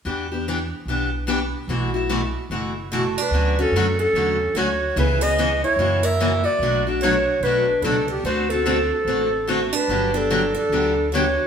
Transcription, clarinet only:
X:1
M:4/4
L:1/8
Q:"Swing" 1/4=146
K:D
V:1 name="Clarinet"
z8 | z6 F B- | B A2 A3 c2 | B _e2 c2 =e2 d- |
d z c2 B2 A G | =c A4- A F B- | B A2 A3 c2 |]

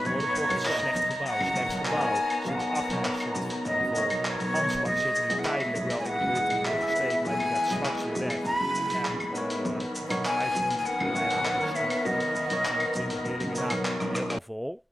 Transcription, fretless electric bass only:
X:1
M:4/4
L:1/16
Q:1/4=100
K:B
V:1 name="Fretless electric bass" clef=bass
B,,, z2 B,,, z2 B,,, z2 F,,,2 B,,,2 F,,, z2 | B,,, z2 B,,, z2 B,,, z2 F,,,2 B,,,2 B,,,3 | B,,, z2 B,,, z2 B,,, z2 F,,,2 B,,,2 F,,, z2 | B,,, z2 B,,, z2 B,,, z2 F,,,2 B,,,2 F,,, z2 |
B,,, z2 B,,, z2 B,,, z2 F,,,2 B,,,2 F,,, z2 | B,,, z2 B,,, z2 B,,, z2 F,,,2 B,,,2 B,,,3 |]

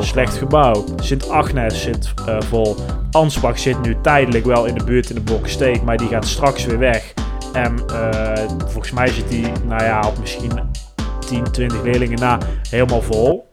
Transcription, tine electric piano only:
X:1
M:4/4
L:1/16
Q:1/4=126
K:Dmix
V:1 name="Tine electric piano"
[CDGAc]2 [CDGAc]3 [CDGAc]3 [DEFGB] z [DEFGB] [DEFGB]2 [DEFGB]3 | z2 [B,DFGB]3 [CDEFB]3 [CDEFB] z3 [CDGAc]3 [CDGAc]- | [CDGAc]2 [CDGAc]3 [CDGAc]3 [DEFGB] z3 [DEFGB]3 [B,DFGB]- | [B,DFGB]2 [B,DFGB]3 [CDEFB]3 [CDEFB] z3 [CDGAc]3 [CDGAc]- |
[CDGAc]2 [CDGAc]3 [CDGAc]3 [DEFGB] z3 [DEFGB]3 [B,DFGB]- | [B,DFGB]2 [B,DFGB]3 [CDEFB]3 [CDEFB] z3 [CDGAc]3 [CDGAc]- | [CDGAc]2 [CDGAc]3 [CDGAc]3 [DEFGB] z3 [DEFGB]3 [B,DFGB] |]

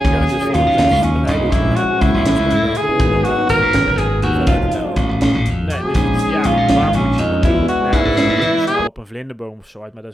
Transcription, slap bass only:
X:1
M:6/8
L:1/16
Q:3/8=81
K:Ebdor
V:1 name="Slap bass" clef=bass
E,,2 z2 E,, E, E,, D,, E,,2 C,,2 | B,,,2 z2 D,, B,,, =A,,, ^C,, =A,,2 z2 | A,,,2 z2 A,,, A,, A,,, G,,, A,,,2 E,,2 | F,,,2 z2 =A,,, A,,, A,,, A,,, F,,2 z2 |
B,,,2 z2 B,,, B,, B,,, A,,, B,,,2 F,,2 | =E,,2 z2 ^G,, G,, G,, G,, =E,2 z2 |]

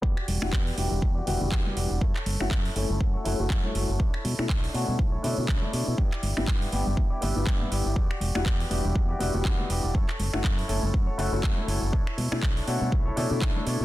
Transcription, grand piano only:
X:1
M:4/4
L:1/16
Q:"Swing 16ths" 1/4=121
K:Edor
V:1 name="Grand piano"
z3 [G,DEF] z2 [G,DEG]2 z2 [G,DEF] [G,DEF]2 [G,DEf]3 | z3 [A,CEF] z2 [A,CEA]2 F2 [A,CEF] [A,CEF]2 [A,CEF]3 | z3 [A,CDE] z2 [A,CDF]2 [CDE]2 [A,CDE] [A,CDE]2 [A,DEc]3 | z3 [G,B,DE] z2 [G,B,DG]2 [G,B,E]2 [G,B,DE] [G,B,DE]2 [G,B,DE]3 |
z3 [G,DEF] z2 [G,DEG]2 z2 [G,DEF] [G,DEF]2 [G,DEf]3 | z3 [A,CEF] z2 [A,CEA]2 [A,CEF]2 [A,CEF] [A,CEF]2 [A,CEF]3 | z3 [A,CDE] z2 [A,CDF]2 A,2 [A,CDE] [A,CDE]2 [A,DEc]3 |]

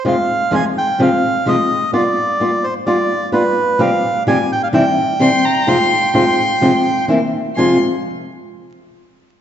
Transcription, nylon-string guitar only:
X:1
M:4/4
L:1/8
Q:1/4=128
K:Fm
V:1 name="Nylon-string guitar" clef=bass
[F,,C,F,A,CF] z [F,,C,F,A,CF] z [F,,C,F,A,CF] z [F,,C,F,A,CF] z | [G,=B,F] z [G,B,F] z [G,B,F] z [G,B,F] z | [C,F,G,CG] z [C,F,G,CG] z [C,=E,G,C=E] z [C,E,G,CE] z | [F,,C,F,A,CF] z [F,,C,F,A,CF] z [F,,C,F,A,CF] z [C,=E,B,C=E] z |
[F,,C,F,A,CF] z6 z |]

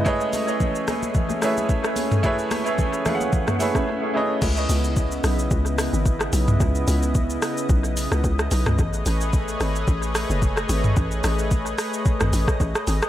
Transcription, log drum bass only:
X:1
M:4/4
L:1/16
Q:"Swing 16ths" 1/4=110
K:C#m
V:1 name="Log drum bass" clef=bass
z16 | z16 | C,,2 C,,4 B,,,2 C,,3 G,,,3 B,,,2 | C,,2 C,,4 z2 B,,,3 C,, C,,2 B,,, C,, |
A,,,2 A,,,4 G,,,2 A,,,3 F,,,3 G,,,2 | A,,,2 A,,,4 z3 G,,, A,,, z A,,, z G,,, z |]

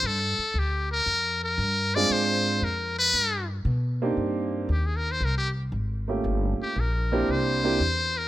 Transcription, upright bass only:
X:1
M:4/4
L:1/8
Q:"Swing" 1/4=116
K:Gm
V:1 name="Upright bass" clef=bass
G,, z D,,2 F,,2 G,,2 | _A,,2 F,,2 G,,2 =B,,2 | [K:Gphr] G,,2 E,,2 C,,2 A,,,2 | G,,, z B,,,2 C,,2 =E,,2 |]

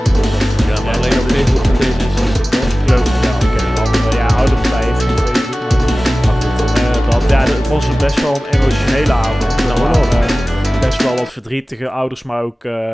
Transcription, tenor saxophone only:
X:1
M:4/4
L:1/16
Q:1/4=170
K:Bm
V:1 name="Tenor saxophone"
z16 | z16 | F2 F4 A4- A G3 F2- | F4 F4 A6 F2- |
F3 E3 F8- F2- | F6 z8 z2 | B,2 C4 E2 D2 F6 | E3 C3 D2 E8 |]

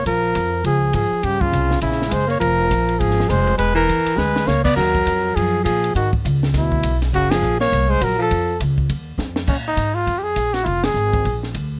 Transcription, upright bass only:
X:1
M:4/4
L:1/8
Q:"Swing" 1/4=204
K:Bbm
V:1 name="Upright bass" clef=bass
B,,,2 F,,2 D,,2 A,, z | =G,,2 C,,2 B,,,2 _G,,,2 | F,,,2 B,,,2 A,,,2 F,,,2 | =E,,,2 =E,, z =D,,2 _D,,2 |
E,,2 F,,2 G,,2 B,,2 | A,,2 D,,2 =D,,2 =B,,,2 | G,,,2 B,,,2 C,,2 B,,,2 | F,,2 D,,2 E,,2 F,,2 |
B,,2 A,,2 F,,2 B,,,2 | F,,,2 A,,,2 B,,,2 =D,,2 |]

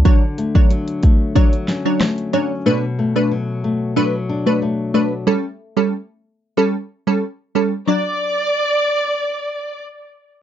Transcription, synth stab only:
X:1
M:4/4
L:1/16
Q:1/4=92
K:D
V:1 name="Synth stab"
[F,Dc] z2 [F,Dc] z4 [F,Dc] z2 [F,Dc] z2 [F,Dc] z | [A,DB] z2 [A,DB] z4 [A,DB] z2 [A,DB] z2 [A,DB] z | [G,CA] z2 [G,CA] z4 [G,CA] z2 [G,CA] z2 [G,CA] z | [F,Dd]16 |]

